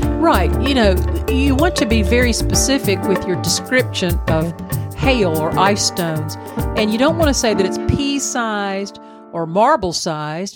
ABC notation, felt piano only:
X:1
M:4/4
L:1/16
Q:"Swing 16ths" 1/4=96
K:Dm
V:1 name="Felt piano"
[A,DF]3 [A,DG]12- [A,DG] | [A,DG]3 [A,DA]12- [A,DA] | [B,DG]3 [B,DA]6- [B,DA] [B,DG]6 | [A,DF]16 |]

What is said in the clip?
Right. You know, you want to be very specific with your description of mm-hmm. hail or ice stones. And you don't want to say that it's pea sized or marble sized.